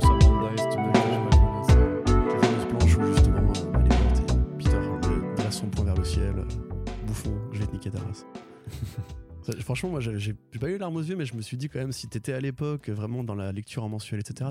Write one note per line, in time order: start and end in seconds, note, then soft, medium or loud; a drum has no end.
0.00 1.65 C3 medium
0.00 1.65 G3 medium
0.00 7.21 A3 medium
0.00 1.64 C4 medium
0.00 1.64 E4 medium
0.00 1.65 G4 medium
0.00 7.21 E5 medium
0.00 kick medium
0.05 1.65 B5 medium
0.21 kick loud
0.21 closed hi-hat medium
0.40 muted clean electric guitar stroke loud
0.58 0.76 E5 medium
0.58 muted clean electric guitar stroke soft
0.58 closed hi-hat medium
0.78 0.94 F#5 medium
0.94 1.29 G5 medium
0.94 muted clean electric guitar stroke medium
0.94 snare loud
0.94 closed hi-hat medium
1.14 muted clean electric guitar stroke soft
1.32 1.46 G1 medium
1.32 1.66 A5 medium
1.32 kick loud
1.32 closed hi-hat medium
1.68 1.83 B1 loud
1.68 7.21 D3 medium
1.68 7.21 F#3 medium
1.68 1.83 B3 medium
1.68 1.97 D4 loud
1.68 1.84 D4 medium
1.68 1.84 F#4 medium
1.68 1.97 A4 loud
1.68 1.84 A4 medium
1.68 1.98 B4 loud
1.68 kick loud
1.68 closed hi-hat medium
2.05 2.20 F#1 medium
2.05 2.94 B3 medium
2.05 2.95 D4 medium
2.05 2.95 F#4 medium
2.05 2.96 A4 loud
2.05 closed hi-hat medium
2.25 2.43 D4 medium
2.25 2.43 A4 medium
2.25 2.43 B4 medium
2.43 snare loud
2.43 closed hi-hat medium
2.62 muted clean electric guitar stroke soft
2.80 2.94 E2 medium
2.80 closed hi-hat medium
2.99 4.61 B3 medium
2.99 4.61 D4 medium
2.99 4.62 F#4 medium
2.99 4.62 A4 medium
3.17 3.31 A1 loud
3.17 kick loud
3.17 closed hi-hat medium
3.37 3.49 F#1 medium
3.37 muted clean electric guitar stroke loud
3.54 muted clean electric guitar stroke soft
3.54 closed hi-hat medium
3.74 4.20 B1 loud
3.90 muted clean electric guitar stroke medium
3.90 snare loud
3.90 closed hi-hat medium
4.11 muted clean electric guitar stroke soft
4.28 4.42 B1 loud
4.28 closed hi-hat medium
4.65 4.98 B3 medium
4.65 4.94 D4 loud
4.65 4.98 D4 medium
4.65 4.99 F#4 medium
4.65 4.94 A4 loud
4.65 4.94 B4 loud
4.65 4.99 B4 medium
4.65 kick loud
4.65 closed hi-hat medium
5.02 5.17 F#1 medium
5.02 5.17 B3 loud
5.02 5.17 D4 medium
5.02 5.17 F#4 medium
5.02 5.18 A4 loud
5.02 closed hi-hat medium
5.22 5.39 D4 medium
5.22 5.40 A4 medium
5.22 5.40 B4 medium
5.39 snare loud
5.39 closed hi-hat medium
5.59 muted clean electric guitar stroke soft
5.76 6.15 E2 medium
5.76 closed hi-hat medium
5.95 7.22 B3 medium
5.95 7.22 D4 medium
5.95 7.23 F#4 medium
5.95 7.23 A4 medium
5.95 kick medium
6.13 6.61 B1 loud
6.13 kick loud
6.13 closed hi-hat medium
6.33 muted clean electric guitar stroke loud
6.50 muted clean electric guitar stroke soft
6.50 closed hi-hat medium
6.70 7.17 F#1 loud
6.87 muted clean electric guitar stroke medium
6.87 snare loud
6.87 closed hi-hat medium
7.07 muted clean electric guitar stroke soft
7.24 13.50 C3 medium
7.24 13.50 G3 medium
7.24 13.50 A3 medium
7.24 7.99 C4 medium
7.24 10.18 E4 medium
7.24 7.99 G4 medium
7.24 7.99 B4 loud
7.24 kick loud
7.24 closed hi-hat medium
7.61 7.76 A1 medium
7.61 7.76 C4 medium
7.61 7.76 E4 medium
7.61 7.76 G4 medium
7.61 7.77 B4 medium
7.61 kick loud
7.61 closed hi-hat medium
7.97 8.13 A2 medium
7.97 8.87 C4 medium
7.97 8.87 E4 medium
7.97 8.88 G4 medium
7.97 8.88 A4 loud
7.97 closed hi-hat medium
8.18 8.35 C4 medium
8.18 8.36 G4 medium
8.18 8.36 B4 medium
8.35 snare loud
8.35 closed hi-hat medium
8.56 muted clean electric guitar stroke soft
8.73 8.87 D2 medium
8.73 closed hi-hat medium
8.91 10.53 C4 medium
8.91 10.54 E4 medium
8.91 10.54 G4 medium
8.91 10.55 B4 medium
9.09 9.24 G1 medium
9.09 kick loud
9.09 closed hi-hat medium
9.29 9.42 E2 medium
9.29 muted clean electric guitar stroke loud
9.46 muted clean electric guitar stroke soft
9.46 closed hi-hat medium
9.67 10.13 A1 loud
9.83 muted clean electric guitar stroke medium
9.83 snare loud
9.83 closed hi-hat medium
10.03 muted clean electric guitar stroke soft
10.21 10.35 A1 medium
10.21 13.51 F#5 medium
10.21 closed hi-hat medium
10.57 10.86 C4 loud
10.57 10.91 C4 medium
10.57 10.91 E4 medium
10.57 10.86 G4 loud
10.57 10.91 G4 medium
10.57 10.87 C5 loud
10.57 kick loud
10.57 closed hi-hat medium
10.94 11.09 A2 medium
10.94 11.09 C4 medium
10.94 11.09 E4 medium
10.94 11.10 G4 medium
10.94 11.10 B4 loud
10.94 closed hi-hat medium
11.14 11.32 C4 medium
11.14 11.32 G4 medium
11.14 11.32 B4 medium
11.31 snare loud
11.31 closed hi-hat medium
11.51 muted clean electric guitar stroke soft
11.69 12.08 D2 medium
11.69 closed hi-hat medium
11.88 13.49 C4 medium
11.88 13.50 E4 medium
11.88 13.50 G4 medium
11.88 13.51 B5 medium
11.88 kick medium
11.88 closed hi-hat soft
12.06 12.33 A2 loud
12.06 kick loud
12.06 closed hi-hat medium
12.25 muted clean electric guitar stroke loud
12.25 snare soft
12.43 13.28 A1 medium
12.43 muted clean electric guitar stroke soft
12.43 kick medium
12.43 closed hi-hat medium
12.80 muted clean electric guitar stroke medium
12.80 snare loud
12.80 closed hi-hat medium
13.00 muted clean electric guitar stroke soft
13.17 kick loud
13.17 closed hi-hat medium